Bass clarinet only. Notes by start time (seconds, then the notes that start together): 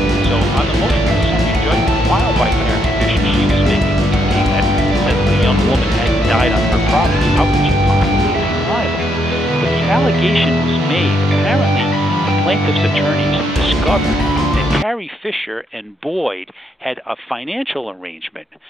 0.09 G2
0.24 G2
0.57 A2
0.72 A2
0.90 A2
1.05 G2
1.22 A2
1.36 A2
1.54 A2
1.70 A2
1.87 A2
2.01 A2
2.20 A2
2.34 E3
2.52 A2
2.66 A2
2.83 A2
2.99 A2
3.16 G2
3.32 G2
3.48 G2
3.64 E2
3.81 G2
3.97 G2
4.13 G2
4.29 G2
4.45 G2
4.62 G2
4.78 G2
4.94 D3
5.10 G2
5.27 G2
5.42 G2
5.59 E2
5.74 A2
5.90 A2
6.07 A2
6.22 G2
6.40 A2
6.55 A2
6.71 A2
7.04 G2
7.19 G2
7.37 G2
7.52 D3
7.69 G2
7.84 G2
8.01 G2
8.17 E2
8.33 E2
8.49 E2
8.65 E2
8.81 E2
8.98 E2
9.14 E2
9.30 E2
9.47 D3
9.65 E2
9.80 E2
9.97 E2
10.13 E2
10.30 E2
10.46 E2
10.62 E2
10.80 D3
10.95 G2
11.12 G2
11.28 G2
11.45 G2
11.60 G2
11.76 G2
11.93 G2
12.09 E3
12.25 G2
12.42 G2
12.58 G2
12.73 G2
12.90 G2
13.06 G2
13.22 C2
13.55 D2
13.73 D2
13.88 D2
14.04 D2
14.20 D2
14.38 D2
14.54 D2
14.71 C3